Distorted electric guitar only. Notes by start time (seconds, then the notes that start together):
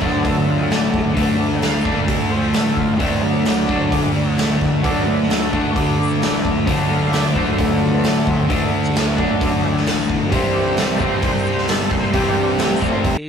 0.01 D3 A3 D4
1.15 D3 A3 D4
1.84 D3 A3 D4
2.98 D3 A3 D4
3.67 D3 A3 D4
4.83 D3 A3 D4
5.53 D3 A3 D4
6.66 D3 A3 D4
7.35 D3 A3 D4
8.48 D3 A3 D4
9.17 D3 A3 D4
10.31 C3 G3 C4
10.99 C3 G3 C4
12.13 C3 G3 C4
12.81 C3 G3 C4